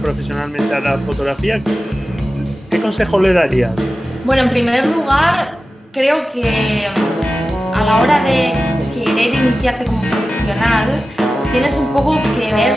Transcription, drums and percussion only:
0.06 kick, closed hi-hat
0.32 closed hi-hat
0.58 snare, closed hi-hat
0.85 closed hi-hat
1.12 kick, closed hi-hat
1.39 kick, closed hi-hat
1.66 snare, closed hi-hat
1.92 kick, closed hi-hat
2.18 kick, closed hi-hat
2.46 closed hi-hat
2.72 snare, closed hi-hat
2.98 kick, closed hi-hat
3.25 kick, closed hi-hat
3.51 kick, closed hi-hat
3.77 snare, closed hi-hat
4.04 closed hi-hat
4.31 kick, closed hi-hat
4.57 closed hi-hat
4.84 snare, closed hi-hat
5.11 kick, closed hi-hat
6.43 kick, crash
6.70 closed hi-hat
6.96 snare, clap, closed hi-hat
7.22 kick, open hi-hat
7.49 kick, closed hi-hat
7.75 kick, open hi-hat
8.01 snare, clap, closed hi-hat
8.28 open hi-hat
8.54 kick, closed hi-hat
8.80 closed hi-hat
9.06 snare, clap, closed hi-hat
9.33 open hi-hat
9.60 kick, closed hi-hat
9.86 kick, open hi-hat
10.12 snare, clap, closed hi-hat
10.39 kick, open hi-hat
10.65 kick, closed hi-hat
10.92 closed hi-hat
11.19 snare, clap, closed hi-hat
11.45 kick, open hi-hat
11.72 kick, closed hi-hat
11.98 kick, open hi-hat
12.25 snare, clap, closed hi-hat
12.51 open hi-hat

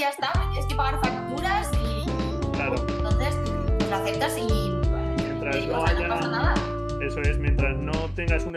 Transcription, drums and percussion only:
0.35 kick, closed hi-hat
0.70 closed hi-hat
1.04 snare, closed hi-hat
1.38 closed hi-hat
1.73 kick, snare, closed hi-hat
1.85 snare
2.08 snare, closed hi-hat
2.19 snare
2.42 closed hi-hat, mid tom
2.54 snare
2.77 closed hi-hat, floor tom
2.88 snare
2.99 floor tom
3.11 kick, closed hi-hat, maracas
3.32 maracas
3.46 closed hi-hat, maracas
3.68 kick, maracas
3.80 snare, closed hi-hat, maracas
4.03 maracas
4.14 closed hi-hat, low conga, maracas
4.37 maracas
4.49 kick, closed hi-hat, maracas
4.70 maracas
4.83 kick, closed hi-hat, maracas
5.05 high conga, maracas
5.17 snare, closed hi-hat, maracas
5.41 maracas
5.52 closed hi-hat, low conga, maracas
5.75 maracas
5.87 kick, closed hi-hat, maracas
6.08 maracas
6.22 closed hi-hat, maracas
6.44 kick, maracas
6.55 snare, closed hi-hat, maracas
6.78 maracas
6.89 closed hi-hat, low conga, maracas
7.12 maracas
7.24 kick, closed hi-hat
7.46 kick, maracas
7.58 kick, closed hi-hat, maracas
7.81 high conga, maracas
7.93 snare, closed hi-hat, maracas
8.16 maracas
8.27 kick, closed hi-hat, low conga, maracas

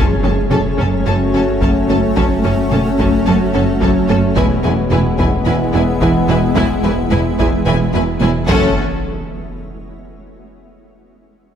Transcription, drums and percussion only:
0.24 taiko rim
0.51 taiko mid
0.79 taiko
1.62 taiko
2.17 taiko
2.72 taiko mid
2.99 taiko
3.82 taiko
4.37 taiko
4.91 taiko mid
5.19 taiko
6.02 taiko
6.29 taiko rim
6.57 taiko
7.12 taiko mid
7.39 taiko
7.94 taiko high
8.21 taiko high
8.49 taiko

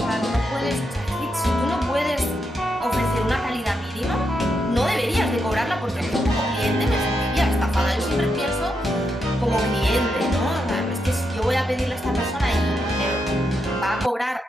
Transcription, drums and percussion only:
0.09 snare
0.22 snare
0.34 kick, crash
0.71 kick, hi-hat pedal, ride
0.95 ride
1.07 kick, ride
1.44 kick, hi-hat pedal, ride
1.69 ride
1.81 kick, ride
2.17 kick, hi-hat pedal, ride
2.42 ride
2.55 kick, ride
2.92 kick, hi-hat pedal, ride
3.16 ride
3.29 kick, ride
3.66 kick, hi-hat pedal, ride
3.90 ride
4.03 kick, ride
4.40 kick, hi-hat pedal, ride
4.76 kick, ride
5.14 kick, hi-hat pedal, ride
5.38 ride
5.51 kick, ride
5.88 hi-hat pedal
6.00 snare
6.13 snare
6.25 kick, crash
6.62 kick, hi-hat pedal, ride
6.87 kick, crash
7.36 kick, hi-hat pedal, ride
7.61 ride
7.73 kick, ride
7.98 snare
8.10 kick, hi-hat pedal, ride
8.35 ride
8.47 kick, ride
8.84 kick, hi-hat pedal, ride
9.09 ride
9.21 kick, ride
9.58 kick, hi-hat pedal, ride
9.82 kick, crash
10.19 snare
10.32 kick, hi-hat pedal, ride
10.56 ride
10.68 kick, ride
11.05 kick, hi-hat pedal, ride
11.30 ride
11.42 kick, ride
11.78 kick, hi-hat pedal, ride
12.03 ride
12.15 kick, ride
12.40 kick, crash
12.52 hi-hat pedal
12.77 ride
12.89 kick, ride
13.26 kick, hi-hat pedal, ride
13.51 snare, ride
13.64 kick, ride
14.01 kick, hi-hat pedal, ride

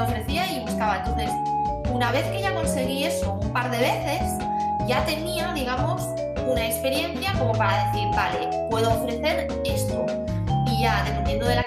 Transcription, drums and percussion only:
0.08 kick, cross-stick, closed hi-hat
0.28 kick, closed hi-hat
0.47 closed hi-hat
0.67 cross-stick, closed hi-hat
0.86 kick, closed hi-hat
1.06 kick, closed hi-hat
1.26 cross-stick, closed hi-hat
1.46 closed hi-hat
1.65 kick, closed hi-hat
1.85 kick, cross-stick, closed hi-hat
2.04 closed hi-hat
2.24 closed hi-hat
2.43 kick, closed hi-hat
2.63 kick, cross-stick, closed hi-hat
2.83 closed hi-hat
3.03 closed hi-hat
3.22 kick, cross-stick, closed hi-hat
3.42 kick, closed hi-hat
3.62 closed hi-hat
3.81 cross-stick, closed hi-hat
4.01 kick, closed hi-hat
4.20 kick, closed hi-hat
4.40 cross-stick, closed hi-hat
4.60 closed hi-hat
4.79 kick, closed hi-hat
4.99 kick, cross-stick, closed hi-hat
5.18 closed hi-hat
5.38 closed hi-hat
5.58 kick, closed hi-hat
5.77 kick, cross-stick, closed hi-hat
5.97 closed hi-hat
6.17 closed hi-hat
6.36 kick, cross-stick, closed hi-hat
6.56 kick, closed hi-hat
6.75 closed hi-hat
6.95 cross-stick, closed hi-hat
7.15 snare
7.28 floor tom
7.34 kick, closed hi-hat
7.54 cross-stick, closed hi-hat
7.73 closed hi-hat
7.93 kick, closed hi-hat
8.12 kick, cross-stick, closed hi-hat
8.32 closed hi-hat
8.52 closed hi-hat
8.71 kick, closed hi-hat
8.90 kick, cross-stick, closed hi-hat
9.10 closed hi-hat
9.30 closed hi-hat
9.49 kick, cross-stick, closed hi-hat
9.68 kick, closed hi-hat
9.88 closed hi-hat
10.08 cross-stick, closed hi-hat
10.27 kick, closed hi-hat
10.47 kick, closed hi-hat
10.67 cross-stick, closed hi-hat
10.86 closed hi-hat
11.06 kick, closed hi-hat
11.25 kick, cross-stick, closed hi-hat
11.45 closed hi-hat

